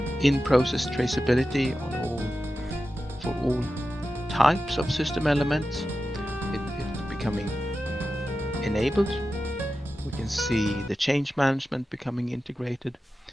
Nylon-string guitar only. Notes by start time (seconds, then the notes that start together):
Already playing: G#3 B3 F4
0.07 C#3
0.33 G#3 B3 F4
0.60 G#2
0.73 G#3 B3 F4
1.12 D#3 A#3 C#4 F#4
1.51 A#3 C#4 F#4
1.66 A#2
1.91 A#3 C#4 F#4
2.18 G#3 B3 D#4 A#4
2.57 B3 D#4 A#4
2.71 D#3
2.97 B3 D#4 A#4
3.24 A#2 F3 A#3 D4
3.63 F3 A#3 D4
3.77 F2
4.03 F3 A#3 D4
4.30 A#2 F3 A#3 D4
4.69 F3 A#3 D4
4.83 F2
5.09 F3 A#3 D4
5.36 A#2 F3 G#3 D4
5.75 F3 G#3 D4
5.89 F2
6.15 F3 G#3 D4
6.42 A#2 G3 C#4 D#4
6.80 G3 C#4 D#4
6.95 A#2
7.21 G3 C#4 D#4
7.48 C3 F#3 G#3 D#4
7.86 F#3 G#3 D#4
8.01 C3
8.27 F#3 G#3 D#4
8.54 C#3 G#3 B3 F4
8.92 G#3 B3 F4
9.07 G#2
9.33 G#3 B3 F4
9.60 C#3 F#3 A#3 E4
10.13 C#3 F#3 A#3 E4
10.52 F#3 D#4
10.66 B2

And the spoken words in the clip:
in-process traceability on all for all types of system elements. It, it's becoming enabled. We can see the change management becoming integrated.